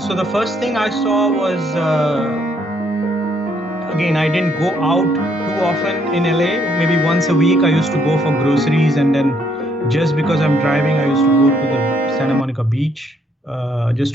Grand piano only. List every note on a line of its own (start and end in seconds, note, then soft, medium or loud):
0.01 2.54 G#2 soft
0.22 0.57 A#4 soft
0.43 0.79 D#4 soft
0.66 1.01 A#3 soft
0.87 1.09 C4 soft
1.07 1.43 D#4 soft
1.30 1.64 A#3 soft
1.51 1.85 A#4 soft
1.72 2.07 D#4 soft
1.93 2.28 A#3 soft
2.16 2.50 D#3 soft
2.36 2.71 A#4 soft
2.57 5.12 G#2 medium
2.80 3.15 D#4 soft
3.03 3.37 A#4 soft
3.24 3.59 D#4 soft
3.46 3.67 F4 soft
3.68 4.02 D#4 soft
3.89 4.23 A#3 soft
4.10 4.45 A#4 soft
4.33 4.66 D#4 medium
4.54 4.88 A#3 soft
4.76 5.09 D#3 soft
4.97 5.17 A#4 medium
5.18 7.66 G#2 medium
5.40 5.73 A#4 soft
5.60 5.94 F#4 soft
5.81 6.15 A#3 medium
6.03 6.23 C4 soft
6.23 6.57 F#4 soft
6.45 6.78 A#3 soft
6.66 6.99 A#4 medium
6.87 7.20 F#4 medium
7.09 7.41 A#3 medium
7.30 7.63 F#3 medium
7.51 7.84 A#4 medium
7.72 10.19 G#2 medium
7.92 8.25 F#4 medium
8.14 8.47 A#4 medium
8.34 8.67 F#4 medium
8.56 8.76 G#4 medium
8.76 9.09 F#4 soft
8.98 9.30 A#3 medium
9.19 9.52 A#4 medium
9.39 9.72 F#4 medium
9.60 9.93 A#3 medium
9.80 10.14 F#3 medium
10.01 10.22 A#4 medium
10.23 12.41 G#2 medium
10.45 10.77 A#4 medium
10.64 10.97 D#4 medium
10.85 11.19 A#3 medium
11.06 11.27 C4 medium
11.28 11.61 D#4 medium
11.49 11.82 A#3 medium
11.70 12.03 A#4 medium
11.91 12.24 D#4 medium
12.12 12.41 A#3 medium
12.32 12.41 D#3 medium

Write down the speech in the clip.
So the first thing I saw was uh, again I didn't go out too often in LA. Maybe once a week I used to go for groceries, and then just because I'm driving, I used to go to the Santa Monica beach uh, just